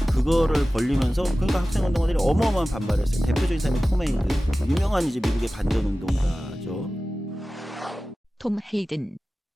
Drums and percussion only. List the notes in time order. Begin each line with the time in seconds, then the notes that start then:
0.08 kick, tambourine
0.32 open hi-hat, tambourine
0.55 kick, snare, tambourine
0.79 finger snap, open hi-hat, tambourine
0.93 snare
1.02 finger snap, kick, tambourine
1.25 snare, open hi-hat, tambourine
1.49 kick, snare, tambourine
1.63 snare
1.72 open hi-hat, tambourine
1.96 kick, tambourine
2.19 open hi-hat, tambourine
2.42 kick, snare, tambourine
2.57 closed hi-hat
2.66 open hi-hat, tambourine
2.80 snare
2.89 kick, tambourine
3.13 open hi-hat, tambourine
3.36 kick, snare, tambourine
3.60 open hi-hat, tambourine
3.74 snare
3.83 kick, tambourine
4.07 finger snap, open hi-hat
4.21 kick
4.30 kick, snare, tambourine
4.53 finger snap, open hi-hat, tambourine
4.68 snare
4.77 finger snap, kick, tambourine
5.00 snare, open hi-hat, tambourine
5.24 kick, snare, tambourine
5.38 snare
5.47 open hi-hat, tambourine
5.71 kick, snare
6.08 kick, crash